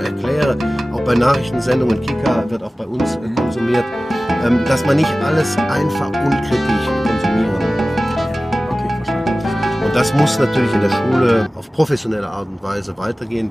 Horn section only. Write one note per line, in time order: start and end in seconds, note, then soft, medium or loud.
3.56 4.08 C4 medium
3.56 4.07 G4 medium
4.12 4.46 C4 medium
4.12 4.46 A4 loud
4.49 5.00 E4 medium
4.49 5.00 B4 loud
5.05 5.21 C4 medium
5.05 5.21 A4 loud
5.23 5.40 B3 medium
5.23 5.40 F4 loud
5.41 5.77 B3 medium
5.41 5.77 G4 loud
6.52 7.02 C4 medium
6.52 7.02 G4 loud
7.07 7.41 C4 medium
7.07 7.41 A4 loud
7.43 7.98 D4 medium
7.43 7.98 B4 loud
7.98 8.17 C4 medium
7.98 8.16 A4 loud
8.16 8.25 G#3 medium
8.16 8.25 E4 loud
8.34 8.69 B3 medium
8.34 8.69 G#4 medium
9.45 9.97 C4 medium
9.45 9.96 G4 loud
10.00 10.35 C4 medium
10.00 10.34 A4 loud
10.37 10.89 E4 medium
10.37 10.89 B4 loud
10.93 11.10 C4 medium
10.93 11.10 A4 medium
11.13 11.21 B3 medium
11.13 11.20 F4 medium
11.31 11.47 B3 medium
11.31 11.47 G4 loud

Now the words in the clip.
erkläre, auch bei Nachrichtensendungen, Kika wird auch bei uns äh, mhm. konsumiert, ähm, dass man nicht alles einfach unkritisch konsumieren darf. Okay. Okay, verstanden, das ist gut. Und das muss natürlich in der Schule auf professionelle Art und Weise weitergehen.